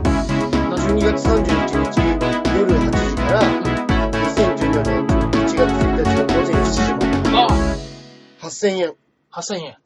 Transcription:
0.05 analog synth bass C#2, analog synth pad C#3 G#3 B3 E4, analog polysynth G#3 C#4 E4, synth arpeggio sound F#4, kick, closed hi-hat, crash
0.17 synth arpeggio sound E4
0.29 analog synth bass C#3, analog polysynth G#3 C#4 E4, closed hi-hat
0.41 synth arpeggio sound C#4, closed hi-hat
0.53 analog synth bass C#2, analog polysynth G#3 C#4 E4, synth arpeggio sound E4, snare, closed hi-hat
0.77 analog synth bass C#2, analog polysynth G#3 C#4 E4, synth arpeggio sound D#4, closed hi-hat
0.89 analog synth bass C#2, synth arpeggio sound E4, closed hi-hat
1.01 analog synth bass C#2, analog polysynth G#3 C#4 E4, closed hi-hat
1.13 synth arpeggio sound C#4
1.25 analog synth bass C#2, analog polysynth G#3 C#4 E4, synth arpeggio sound F#4, kick, closed hi-hat
1.37 analog synth bass C#2, closed hi-hat
1.49 analog synth bass C#2, analog polysynth G#3 C#4 E4, synth arpeggio sound E4, snare, closed hi-hat
1.61 synth arpeggio sound F#4
1.73 analog synth bass C#2, analog polysynth G#3 C#4 E4, synth arpeggio sound G#4, closed hi-hat
1.85 closed hi-hat
1.97 analog synth bass B1, analog polysynth G#3 B3 E4, analog synth pad D#4 E4, synth arpeggio sound E4, kick, closed hi-hat
2.09 synth arpeggio sound D#4
2.21 analog synth bass B2, analog polysynth G#3 B3 E4, closed hi-hat
2.33 synth arpeggio sound B3, closed hi-hat
2.45 analog synth bass B1, analog polysynth G#3 B3 E4, synth arpeggio sound E4, snare, closed hi-hat
2.69 analog synth bass B1, analog polysynth G#3 B3 E4, synth arpeggio sound D#4, kick, closed hi-hat
2.81 analog synth bass B1, synth arpeggio sound E4, closed hi-hat
2.93 analog synth bass B1, analog polysynth G#3 B3 F#4, kick, closed hi-hat
3.05 synth arpeggio sound C#4
3.17 analog synth bass B1, analog polysynth G#3 B3 E4, synth arpeggio sound F#4, closed hi-hat
3.29 analog synth bass B1, closed hi-hat
3.41 analog synth bass B1, analog polysynth G#3 B3 E4, synth arpeggio sound E4, snare, closed hi-hat
3.53 synth arpeggio sound F#4
3.65 analog synth bass B1, analog polysynth G#3 B3 E4, synth arpeggio sound G#4, closed hi-hat
3.77 closed hi-hat
3.89 analog synth bass A1, analog synth pad C#3 A3 E4 G#4, analog polysynth A3 C#4 E4, synth arpeggio sound F#4, kick, closed hi-hat
4.01 synth arpeggio sound E4
4.13 analog synth bass A2, analog polysynth A3 C#4 E4, closed hi-hat
4.25 synth arpeggio sound C#4, closed hi-hat
4.37 analog synth bass A1, analog polysynth A3 C#4 E4, synth arpeggio sound E4, snare, closed hi-hat
4.61 analog synth bass A1, analog polysynth A3 C#4 E4, synth arpeggio sound D#4, closed hi-hat
4.73 analog synth bass A1, synth arpeggio sound E4, closed hi-hat
4.85 analog synth bass A1, analog polysynth A3 C#4 E4, closed hi-hat
4.97 synth arpeggio sound C#4
5.09 analog synth bass A1, analog polysynth A3 C#4 E4, synth arpeggio sound F#4, kick, closed hi-hat
5.21 analog synth bass A1, closed hi-hat
5.33 analog synth bass A1, analog polysynth A3 C#4 E4, synth arpeggio sound E4, snare, closed hi-hat
5.45 synth arpeggio sound F#4
5.57 analog synth bass F#1, analog synth pad A3 F#4, analog polysynth A3 C#4 F#4, synth arpeggio sound G#4, closed hi-hat
5.69 closed hi-hat
5.81 synth arpeggio sound F#4, kick, closed hi-hat
5.93 synth arpeggio sound E4
6.05 analog synth bass F#2, analog polysynth A3 C#4 F#4, closed hi-hat
6.17 synth arpeggio sound C#4, closed hi-hat
6.29 analog synth bass F#1, analog polysynth A3 C#4 F#4, synth arpeggio sound E4, snare, closed hi-hat
6.53 analog synth bass F#1, analog polysynth A3 C#4 F#4, synth arpeggio sound D#4, kick, open hi-hat
6.65 analog synth bass F#1, synth arpeggio sound E4, closed hi-hat
6.77 analog synth bass F#1, analog polysynth A3 C#4 F#4, snare, closed hi-hat
6.89 synth arpeggio sound C#4
7.01 analog synth bass F#1, analog polysynth A3 C#4 F#4, synth arpeggio sound F#4, snare, closed hi-hat
7.13 analog synth bass F#1, snare, closed hi-hat
7.25 analog synth bass F#1, analog polysynth A3 C#4 E4, synth arpeggio sound E4, snare, closed hi-hat
7.37 synth arpeggio sound F#4
7.49 analog synth bass C#2, analog synth pad C#3 G#3 B3 E4, analog polysynth G#3 C#4 E4, synth arpeggio sound C#4, kick, crash

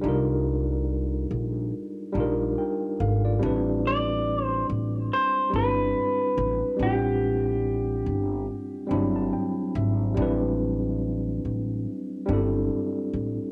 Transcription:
Already playing: tine electric piano D4 D#4 F4 G#4 A4
0.00 upright bass C2, tine electric piano G3 D4
0.05 tine electric piano D#4 F4 A#4
1.31 upright bass A#1
2.12 upright bass A#1, tine electric piano G3 D4 D#4
2.18 tine electric piano F4 A#4
2.58 tine electric piano A#4 G5
3.00 upright bass G#1, tine electric piano A4 F5
3.25 tine electric piano F4 D5
3.39 upright bass A1, tine electric piano G3 C4 D4
3.44 tine electric piano E4 B4
3.87 clean electric guitar D5
4.44 clean electric guitar C5
4.69 upright bass A1
5.13 clean electric guitar C5
5.50 upright bass G1, tine electric piano G3 C4 D4
5.56 tine electric piano E4 B4, clean electric guitar B4
6.38 upright bass A1
6.76 upright bass A1, tine electric piano G3 C4 D4
6.83 tine electric piano E4 F4, clean electric guitar G4
6.91 tine electric piano F#5
8.06 upright bass G1
8.87 upright bass G1, tine electric piano G3 C4 B5
8.91 tine electric piano F#3 D4 E4
9.16 tine electric piano A5
9.33 tine electric piano G5
9.75 upright bass G#1, tine electric piano E5
10.15 upright bass A1, tine electric piano G3 C4 D4
10.20 tine electric piano E4 B4
11.45 upright bass A1
12.26 upright bass G1, tine electric piano G3 C4 D4
12.31 tine electric piano E4 A4
13.13 upright bass A1

